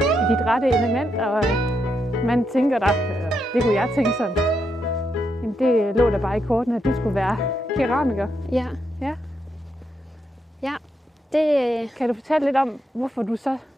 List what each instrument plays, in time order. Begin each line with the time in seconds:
Already playing: ukulele G#4
0.00 upright bass E2, ukulele C#4 E4 A4, resonator guitar played with a steel bar F#5
0.70 upright bass F#2, ukulele C#4 E4 G#4 A4, resonator guitar played with a steel bar E5
1.13 ukulele C#4 E4 A4
1.41 upright bass B1, ukulele D#4 F#4 A4 B4, resonator guitar played with a steel bar B4
1.84 ukulele D#4 F#4 B4
2.13 ukulele D#4 F#4 A4 B4
2.56 ukulele D#4 F#4 B4
2.85 upright bass F#2, ukulele D#4 F#4 A4 B4, resonator guitar played with a steel bar D#5
3.31 resonator guitar played with a steel bar B4
3.59 upright bass B1, ukulele D#4 F#4 A4 B4, resonator guitar played with a steel bar C5
3.79 resonator guitar played with a steel bar C#5
4.05 ukulele D#4 F#4 B4, resonator guitar played with a steel bar D#5
4.35 upright bass E2, ukulele E4 G#4 B4, resonator guitar played with a steel bar D#5
4.49 resonator guitar played with a steel bar E5
4.82 ukulele E4 B4
5.14 ukulele E4 G#4 B4
5.62 ukulele E4 B4
5.97 upright bass B1, ukulele E4 G#4 B4
6.84 upright bass B1, ukulele D#4 E4 G#4 B4
7.38 ukulele D#4 E4 B4
7.69 ukulele G#4
7.76 upright bass E2, ukulele D#4
7.84 ukulele E4
7.90 ukulele B4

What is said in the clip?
i dit rette element, og øh, man tænker der, øh, det kunne jeg tænke sådan, jamen det lå der bare i kortene, at du skulle være keramiker. Ja. Ja. Ja, det, øh, Kan du fortælle lidt om, hvorfor du så